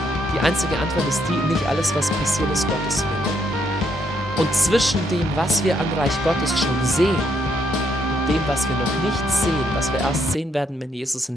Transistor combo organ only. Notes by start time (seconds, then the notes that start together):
Already playing: G4
0.72 A#4
0.99 C5
1.29 D#5
1.57 D5
2.02 C5
2.42 G4
2.69 A#4
2.98 G4
3.23 C5
3.53 A#4
3.81 C5
6.09 G4
6.50 F4
6.62 G4
6.93 F4
7.20 G4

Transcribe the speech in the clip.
die einzige Antwort ist die, nicht alles, was passiert, ist Gottes Wille. Und zwischen dem, was wir an Reich Gottes schon sehen und dem, was wir noch nicht sehen, was wir erst sehen werden, wenn Jesus in